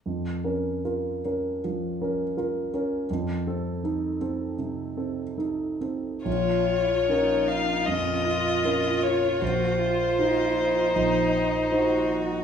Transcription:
X:1
M:4/4
L:1/8
Q:1/4=78
K:Bbm
V:1 name="Violin"
z8 | z8 | d3 f e3 d | c6- c z |]
V:2 name="Cello"
z8 | z8 | F2 E2 D F3 | G F3 E2 G2 |]
V:3 name="Grand piano"
F,, [DB] [FB] [DB] F, [DB] [FB] [DB] | F,, [C=A] [EA] [CA] C, [CA] [EA] [CA] | B,,,2 [DFB]2 F,,2 [DFB]2 | B,,,2 [EGc]2 B,,,2 [EGc]2 |]
V:4 name="Violin"
z8 | z8 | F8- | F2 E6 |]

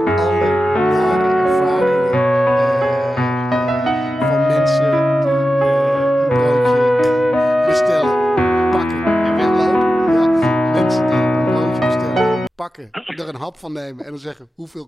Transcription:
X:1
M:6/8
L:1/16
Q:3/8=58
K:Bmix
V:1 name="Flugelhorn"
G4 F6 B2 | c6 z6 | d6 c6 | B6 d4 G2 |
F2 z2 E2 F4 E2 | D8- D2 A2 |]
V:2 name="Grand piano"
z12 | z8 d e f2 | z12 | z12 |
z12 | z8 d2 f2 |]
V:3 name="Grand piano" clef=bass
F,,2 F,2 A,2 F,2 C2 F,2 | B,,2 B,2 G2 B,,2 B,2 D2 | C,2 C2 E2 C2 G2 C2 | B,,2 B,2 D2 B,2 F2 B,2 |
E,,2 E,2 G,2 E,2 B,2 E,2 | B,,2 F,2 B,,2 F,2 B,,2 F,2 |]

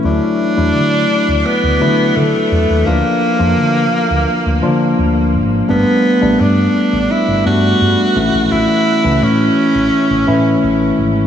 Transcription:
X:1
M:4/4
L:1/16
Q:1/4=85
K:Amix
V:1 name="Tenor saxophone"
D8 B,4 A,4 | _B,12- B,2 z2 | B,4 D4 E2 F6 | E4 C8- C2 z2 |]
V:2 name="Tine electric piano"
[F,A,DE]2 z [F,A,DE]4 z3 [F,A,DE]4 z2 | [=F,_B,D=F]2 z [F,B,DF]4 z3 [F,B,DF]4 z2 | [G,A,B,D]2 z [G,A,B,D]4 z3 [G,A,B,D]4 [E,A,CE]2- | [E,A,CE]2 z [E,A,CE]4 z3 [E,A,CE]4 z2 |]
V:3 name="Fretless electric bass" clef=bass
D,, z2 E,, D,2 z D,, z D,, D,2 D, z E,, _E,, | D,, z2 =F,, D,2 z D,, z D,, D,2 D,,2 ^G,,,2 | G,,, z2 A,,, G,,2 z A,,, z G,,, G,,2 G,, z A,,, _B,,, | A,,, z2 C,, A,,2 z A,,, z A,,, A,,2 A,,,2 ^G,,,2 |]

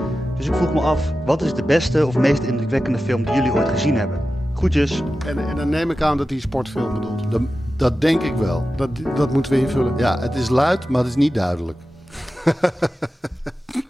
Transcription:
X:1
M:3/4
L:1/8
Q:"Swing" 1/4=131
K:Emix
V:1 name="Grand piano"
z2 [FB^df] [^DABd] z2 | z6 | z2 [Gdeg] [EGBe] z2 | z6 |
z6 | z6 | z6 | z2 [Bdfbd'f'b']4- |
[Bdfbd'f'b']6 |]
V:2 name="Grand piano"
z2 [F,A,C^D] z3 | [F,G,B,D] z2 [F,G,B,D] z2 | [F,G,B,D] z2 [F,G,B,D]3 | z3 [F,G,B,^D] z [F,A,CF] |
z4 z [G,B,^DF]- | [G,B,^DF]2 z3 [A,CDF]- | [A,C^DF]2 z [A,CDF] z [E,,G,C=DF] | [E,,C,D,G,F]6- |
[E,,C,D,G,F]6 |]
V:3 name="Upright bass" clef=bass
B,,,2 C,,2 ^D,,2 | E,,2 B,,2 A,,2 | G,,2 (3E,, D,, B,,, F,,2 | B,,,2 ^D,,2 C,,2 |
^D,, z F,, z A,,2 | G,,2 C,,2 ^D,, z | B,,,2 A,,, z F,,,2 | E,,6- |
E,,6 |]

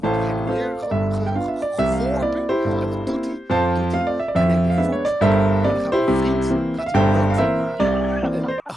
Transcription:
X:1
M:4/4
L:1/16
Q:"Swing" 1/4=139
K:F
V:1 name="Grand piano"
[cfa]4 [Acf]3 d e3 g f e d2 | e f e c d2 [EGc]8- [EGc]2 | [cfa]4 f d e d e3 f e _d =d2 | [Bce]4 d2 [EGc]8 e f |
[ceg]3 f [Bce]4 d6 c z |]
V:2 name="Grand piano" clef=bass
[A,,,A,,]4 [A,CF]4 [G,,,G,,]4 [=B,DF]4 | [C,,C,]4 [B,CE]4 [G,,,G,,]4 [B,CE]4 | [F,,F,]4 [A,CF]4 [F,,F,]4 [_A,_CD]4 | [G,,,G,,]4 [G,B,C]4 [C,,C,]4 [E,B,C]4 |
[G,,,G,,]4 [E,B,C]4 [C,,C,]4 [E,B,C]4 |]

